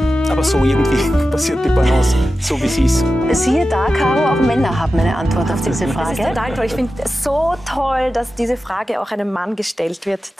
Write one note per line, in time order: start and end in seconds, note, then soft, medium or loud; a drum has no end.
0.00 0.55 C2 medium
0.00 0.49 D#4 loud
0.00 open hi-hat soft
0.30 closed hi-hat medium
0.48 1.05 G4 loud
0.57 1.09 G1 loud
0.57 open hi-hat soft
0.74 1.00 G3 medium
0.74 1.00 B3 medium
0.74 1.00 E4 medium
0.74 1.00 A4 medium
0.85 closed hi-hat medium
1.01 1.11 G3 medium
1.01 1.12 B3 medium
1.01 1.12 E4 medium
1.01 1.12 A4 medium
1.01 open hi-hat soft
1.13 1.65 D2 medium
1.13 1.28 D4 medium
1.13 open hi-hat soft
1.31 1.43 D4 medium
1.40 1.58 E4 medium
1.40 closed hi-hat medium
1.56 1.68 F#4 medium
1.56 open hi-hat soft
1.68 2.20 B1 medium
1.68 2.09 F#4 medium
1.68 open hi-hat soft
1.85 2.10 G3 medium
1.85 2.10 B3 medium
1.85 2.10 E4 medium
1.85 2.11 A4 medium
1.95 closed hi-hat medium
2.11 2.22 F#3 medium
2.11 2.22 D4 medium
2.11 2.22 E4 medium
2.11 2.22 A#4 medium
2.11 open hi-hat soft
2.22 2.74 F#1 medium
2.22 open hi-hat soft
2.61 2.71 D4 medium
2.66 3.38 E4 medium
2.66 snare medium
2.66 ride medium
2.77 3.18 B1 medium
2.94 3.20 F#3 medium
2.94 3.20 B3 medium
2.94 3.20 D4 medium
2.94 3.20 A4 medium
3.05 closed hi-hat medium
3.21 3.32 F#3 medium
3.21 3.32 B3 medium
3.21 3.32 D4 medium
3.21 3.32 F#4 medium
3.21 muted upright bass stroke soft
3.21 open hi-hat soft
3.32 3.85 D2 medium
3.32 open hi-hat soft
3.37 3.53 F#4 medium
3.51 3.92 A4 medium
3.60 closed hi-hat soft
3.87 4.40 D2 medium
3.87 4.72 G4 loud
3.87 open hi-hat soft
4.04 4.30 E3 medium
4.04 4.30 C4 medium
4.04 4.30 D4 medium
4.04 4.30 G4 medium
4.15 snare soft
4.32 4.42 E3 medium
4.32 4.42 C4 medium
4.32 4.42 D4 medium
4.32 4.42 A4 medium
4.42 4.83 A1 medium
4.42 snare medium
4.59 floor tom medium
4.71 snare medium
4.86 4.97 D2 medium
4.86 kick medium
4.86 crash medium
4.93 5.05 G2 medium
4.93 5.07 E3 medium
4.97 5.07 G1 medium
4.97 5.08 A3 medium
4.97 kick medium
4.97 snare medium
5.02 5.10 B3 medium
5.02 5.11 G4 medium
5.20 8.66 G2 medium
5.20 8.67 E3 medium
5.25 8.64 G1 medium
5.25 8.69 A3 medium
5.25 kick medium
5.25 crash medium
5.30 8.70 B3 medium
5.30 8.72 G4 medium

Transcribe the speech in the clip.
Aber so irgendwie passiert die Balance, so wie sie ist. Siehe da, Caro, auch Männer haben eine Antwort auf diese Frage. Das ist total toll. Ich finde es so toll, dass diese Frage auch einem Mann gestellt wird.